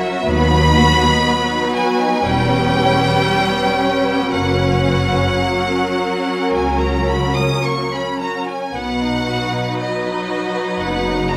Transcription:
Already playing: F#3 C#4 A#4 E5
0.00 F#4
0.24 D#2 B3 B4 B5
0.51 D#4
0.75 F#4
0.99 D#4
1.25 B3
1.50 D#4
1.73 F#4 G#5
1.99 D#4
2.23 E1 E2 G3 C#4 G5
2.49 B3
2.73 C#4
2.98 B3
3.25 G3
3.50 B3
3.77 C#4
4.03 B3
4.31 F#1 F#2 F#3 A#3 F#5
4.60 C#4
4.88 F#4
5.15 C#4
5.42 A#3 A#4
5.70 C#4
5.97 F#4
6.26 C#4
6.53 C#2 A#3 G#5
6.80 C#4 A#5
7.08 F#4 B5
7.35 C#4 D#6
7.64 A#3 C#6
7.92 C#4 B5
8.20 F#4 A#5
8.47 C#4 G#5
8.73 B1 B2 F#3 B3 D#4 B4 F#5
9.00 D#4
9.27 F#4
9.52 D#4
9.76 B3 D#5
10.03 D#4
10.30 F#4
10.56 D#4
10.79 F#1 F#2 B3 F#5
11.07 D#4
11.29 F#4 A#5

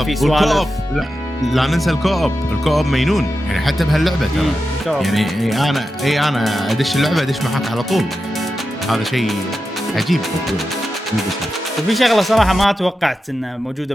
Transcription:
Already playing: F#1 A3 C#4 F#4 A4
1.02 C#2 C#3 G#3 B3 C#4 E4 G#4, riser
4.80 F#2 A3 C#4 F#4 A4 C#5 F#5, kick, clap, closed hi-hat, riser
4.93 closed hi-hat
5.05 open hi-hat
5.16 A3 C#4 F#4 A4 C#5 G#5, closed hi-hat
5.28 kick, clap, closed hi-hat
5.40 closed hi-hat
5.51 A3 C#4 F#4 A4 C#5 F#5, open hi-hat
5.64 closed hi-hat
5.75 A3 C#4 F#4 A4, kick, clap, closed hi-hat
5.87 closed hi-hat
5.99 A3 C#4 F#4 C#5 G#5, open hi-hat
6.10 A3 C#4 F#4 A4, closed hi-hat
6.23 kick, clap, closed hi-hat
6.35 A3 C#4 F#4 C#5 F#5, closed hi-hat
6.46 A3 C#4 F#4 A4, open hi-hat
6.58 closed hi-hat
6.69 A3 C#4 F#4 A4 C#5 F#5, kick, clap, closed hi-hat
6.82 closed hi-hat
6.94 open hi-hat
7.05 A3 C#4 F#4 A4 C#5 G#5, closed hi-hat
7.17 kick, clap, closed hi-hat
7.29 closed hi-hat
7.40 A3 C#4 F#4 A4 C#5 F#5, open hi-hat
7.53 closed hi-hat
7.64 A3 C#4 F#4 A4, kick, clap, closed hi-hat
7.76 closed hi-hat
7.88 A3 C#4 F#4 C#5 G#5, open hi-hat
7.99 A3 C#4 F#4 A4, closed hi-hat
8.12 kick, clap, closed hi-hat
8.23 A3 C#4 F#4 C#5 F#5, closed hi-hat
8.35 A3 C#4 F#4 A4, open hi-hat
8.47 closed hi-hat
8.58 C#2 G#3 B3 C#4 E4 G#4 B4 E5, kick, clap, closed hi-hat
8.71 closed hi-hat
8.83 clap, open hi-hat
8.94 G#3 B3 C#4 E4 G#4 B4 F#5, closed hi-hat
9.06 kick, clap, closed hi-hat
9.18 closed hi-hat
9.30 G#3 B3 C#4 E4 G#4 B4 E5, clap, open hi-hat
9.42 closed hi-hat
9.53 B3 C#4 E4 G#4, kick, clap, closed hi-hat
9.65 closed hi-hat
9.77 G#3 C#4 E4 B4 F#5, clap, open hi-hat
9.89 B3 C#4 E4 G#4, closed hi-hat
10.01 kick, clap, closed hi-hat
10.13 G#3 C#4 E4 B4 E5, closed hi-hat
10.24 B3 C#4 E4 G#4, clap, open hi-hat
10.36 closed hi-hat
10.47 G#3 B3 C#4 E4 G#4 B4 E5, kick, clap, closed hi-hat
10.60 clap, closed hi-hat
10.72 clap, open hi-hat
10.83 G#3 B3 C#4 E4 G#4 B4 F#5, clap, closed hi-hat
10.95 kick, clap, closed hi-hat
11.07 clap, closed hi-hat
11.18 G#3 B3 C#4 E4 G#4 B4 E5, clap, open hi-hat
11.31 clap, closed hi-hat
11.42 B3 C#4 E4 G#4, kick, clap, closed hi-hat
11.54 clap, closed hi-hat
11.66 G#3 C#4 E4 B4 D#5, clap, open hi-hat
11.78 B3 C#4 E4 G#4, clap
11.90 snare
12.06 snare
12.21 snare
12.37 C#3 F#3 A3 C#4 F#4 C#5 F#5, kick, closed hi-hat, crash, ride, impact
12.49 closed hi-hat
12.61 F#1, open hi-hat

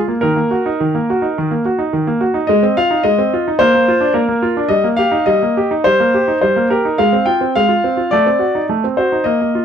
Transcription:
Already playing: F4
0.08 A#3
0.21 D#3 A#4
0.36 A#3
0.51 F#4
0.66 D#4
0.80 D#3
0.95 A#3
1.10 F#4
1.22 D#4
1.38 D#3
1.51 A#3
1.65 F#4
1.79 D#4
1.93 D#3
2.07 A#3
2.21 F#4
2.34 D#4
2.47 G#3 D#5
2.63 C4
2.77 F4 F5
2.91 D#4
3.03 G#3 D#5
3.18 C4
3.33 F4
3.48 D#4
3.59 A#3 C5
3.74 A#3
3.88 F4
4.01 D4
4.14 A#3 A#4
4.28 A#3
4.42 F4
4.57 D4
4.69 G3 D#5
4.84 A#3
4.97 G4 F5
5.12 D#4
5.26 G3 D#5
5.43 A#3
5.57 G4
5.71 D#4
5.84 G3 C5
6.00 A#3
6.14 G4
6.28 D#4
6.41 G3 C5
6.56 A#3
6.70 G4 A#4
6.85 D#4
6.98 G#3 F5
7.13 C4
7.26 F4 G5
7.41 C4
7.55 G#3 F5
7.69 F4
7.84 C4
7.97 F4
8.11 A3 D5
8.26 C4
8.39 F#4
8.55 D#4
8.69 A3
8.84 C4
8.97 F#4 C5
9.12 D#4
9.24 A#3 D#5
9.41 A#3
9.55 F4

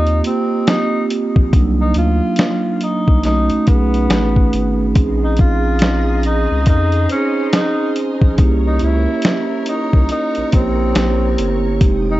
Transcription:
Already playing: D#2 A#3 C4 D#4 F4 G4
0.07 closed hi-hat
0.23 A#3 C4 F4, closed hi-hat
0.27 G4
0.67 D#4, snare, closed hi-hat
1.10 closed hi-hat
1.36 A#1, kick
1.51 C2 F#3 A#3 D4 D#4, kick, closed hi-hat
1.81 D#4
1.94 D2 F4, closed hi-hat
2.36 snare, closed hi-hat
2.81 D#4, closed hi-hat
3.08 C2, kick
3.22 B1 A3 C#4 D#4, snare, closed hi-hat
3.26 F#4
3.50 B1, closed hi-hat
3.66 B1 A3 B3 C#4 D#4 G#4, kick, closed hi-hat
3.94 closed hi-hat
4.10 A1, snare, closed hi-hat
4.36 kick
4.53 G#1, closed hi-hat
4.94 A#1 C4 C#4 D#4 G#4 D#5 A#5 C6, kick, closed hi-hat
5.24 D#4
5.37 F4, kick, closed hi-hat
5.79 snare, closed hi-hat
6.23 D#4, closed hi-hat
6.51 C#2
6.66 F2 D#4, kick, closed hi-hat
6.92 closed hi-hat
7.08 C#4 D#4 C5, closed hi-hat
7.13 G#4
7.53 D#4, snare, closed hi-hat
7.96 closed hi-hat
8.21 A#1, kick
8.37 C2 A#3 C#4 E4 G4 A#4 C#5 C#6, kick, closed hi-hat
8.67 D#4
8.79 C#2, closed hi-hat
8.83 E4
9.22 snare, closed hi-hat
9.66 D#4, closed hi-hat
9.93 C2, kick
10.09 D#4, closed hi-hat
10.35 A#1, closed hi-hat
10.51 A#1 A#3 E4 G4 C#5, kick, closed hi-hat
10.55 C4
10.95 A#1, snare, closed hi-hat
11.38 G1, closed hi-hat
11.79 F1 G#3 C4 D#4 G5 D#6, kick, closed hi-hat
11.83 G4
12.11 D#4

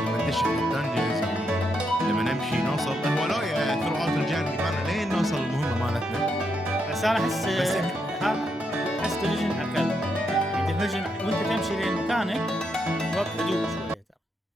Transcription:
Already playing: A2 A3 E4
0.06 E3 C#4 E4 D5
0.19 E2 E4 C#5
0.32 A3 B4
0.44 E3 A3 C#4 E4 A4 C#5 A5
0.58 E4 B4
0.71 A2 C#4 C#5
0.84 E4 E5
0.96 E3 A3 C#4 E4 A4 C#5 F#5 A5
1.09 C#4 E4 D#5
1.22 G#2 A3 E5
1.36 A4
1.48 F#2 A3 E4 C#5 A5
1.61 A3 E5
1.74 E2 A3 F#5
1.80 B3
1.87 B5
1.99 E3 G#3 B3 E4 B4 G#5
2.13 E3 B3 E4
2.26 B2 E4 G#5
2.39 B3 F#5
2.50 E3 G#3 B3 E4 B4 G#5
2.65 B3 E4 E5
2.77 D3 A3 F#5
2.91 F#4 A4
3.03 D3 A3 D4 F#4 D5 A5
3.17 A4 F#5
3.29 A2 C#4 E5
3.43 E4 D5
3.55 E3 A3 C#4 E4 C#5 E5 A5
3.68 C#4 E4 G#5
3.81 D3 D4 F#5
3.94 F#4 G5
4.07 D3 A3 D4 F#4 D5 E5 A5
4.20 D4 F#4 C#5
4.33 G2 F#4 D5
4.46 A4 E5
4.58 F#2 A3 F#4 C#5 D5 A5
4.72 A4 C5
4.85 E2 E4 B4
4.98 E4
5.10 E3 G#3 B3 E4 B4 G#5
5.23 B3 E4 A4
5.36 E2 E4 G#4
5.50 E4
5.62 F#2 B3 E4 B4 G#5
5.76 E4
5.88 G2 D4
6.02 G4
6.14 D3 G3 B3 G4 D5 G5
6.28 B3 D4 G4 F#5
6.40 F#2 G4 E5
6.54 A4
6.65 G2 B3 G4 D5 G5
6.79 A4 E5
6.92 A2 A3
7.05 C#4
7.17 E3 A3 C#4 E4 C#5 E5 A5
7.30 E3 C#4 E4 G5
7.43 B2 E4 F#5
7.57 A3
7.69 C#3 A3 C#4 E4 C#5 E5 A5
7.83 E4 F#5
7.95 D3 D4
8.09 F#4
8.20 D3 A3 D4 F#4 D5 A5
8.33 D4 F#4
8.46 A2 F#4
8.60 A4 E5
8.72 D3 A3 D4 F#4 D5 A5
8.85 D4 F#4 A4 C#5
8.98 E2 A3 B4
9.04 B3
9.12 E4 A4
9.24 E3 G#3 B3 E4 G#4 B4 G#5
9.37 E3 F#4
9.50 B2 E4 G#4
9.64 B3
9.76 E3 G#3 B3 E4 B4 E5 G#5
9.89 B3 E4 C#5
10.02 G2 B3 D5
10.15 D4 D#5
10.28 D3 G3 B3 G4 D5 E5 G5
10.41 G3 G5
10.54 F#2 G4
10.67 B3
10.79 G2 B3 D4 G4 D5 G5
10.93 G4 F#5
11.06 A2 E4 E5
11.19 D5
11.30 E3 A3 C#4 E4 A4 C#5 A5
11.44 A3 C#4 E4 B4
11.57 E2 E4 C#5
11.70 A4
11.82 E3 A3 C#4 E4 C#5 A5
11.95 C#4 E4 A4
12.09 A2 A3
12.22 E4
12.34 E3 A3 C#4 E4 C#5 A5
12.48 C#4 E4 C#5
12.61 E2 A3 E5
12.74 A4 F#5
12.85 E3 A3 C#4 E4 C#5 A5
12.99 A3 C#4 E4 E5
13.13 A2 A3 C#5
13.26 E4 B4
13.37 E3 A3 C#4 E4 C#5 A5
13.51 C#4 C#5
13.64 E2 E4
13.77 A3
13.89 E3 A3 C#4 E4 C#5 A5

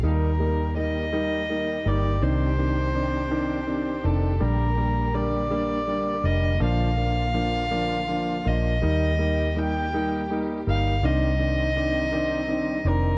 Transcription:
0.03 D#2 D#3 G3 A#3 D#4 G4 A#4
0.40 G3 A#3 D#4
0.76 G3 A#3 D#4 D#5
1.13 G3 A#3 D#4
1.49 G3 A#3 D#4
1.86 G1 G3 A#3 D#4 D5
2.22 C2 D#3 C4 D4 C5
2.58 D#3 C4 D4
2.94 D#3 C4 D4
3.31 D#3 C4 D4
3.67 D#3 C4 D4
4.03 F1 D#3 C4 D4 A4
4.40 A#1 D3 G3 A#3 D4 A#4
4.77 G3 A#3 D4
5.14 G3 A#3 D4 D5
5.51 G3 A#3 D4
5.87 G3 A#3 D4
6.24 F1 G3 A#3 D4 D#5
6.60 A#1 F3 A#3 D4 F4 F5
6.97 F3 A#3 D4
7.34 F3 A#3 D4
7.71 F3 A#3 D4
8.08 F3 A#3 D4
8.45 A#1 F3 A#3 D4 D#5
8.82 D#2 D#3 G3 A#3 D#4 G4
9.19 G3 A#3 D#4
9.56 G3 A#3 D#4 G5
9.93 G3 A#3 D#4
10.30 G3 A#3 D#4
10.67 G1 G3 A#3 D#4 F5
11.03 C2 D#3 C4 D4 D#4 D#5
11.39 D#3 C4 D4
11.76 D#3 C4 D4
12.12 D#3 C4 D4
12.48 D#3 C4 D4
12.85 F1 D#3 C4 D4 A#4

